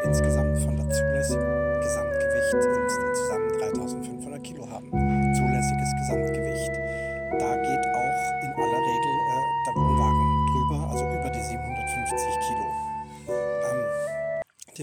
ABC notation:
X:1
M:12/8
L:1/8
Q:3/8=50
K:Bm
V:1 name="Flute"
d2 c d2 c B2 A z3 | f3 e3 f3 ^a3 | b3 f2 g a2 z d2 e |]
V:2 name="Grand piano"
D,,3 [B,FB]3 [B,FB]3 [B,FB]3 | C,,3 [EF^A]3 [EFA]3 [EFA]3 | D,,3 [FB]3 [FB]3 [FB]3 |]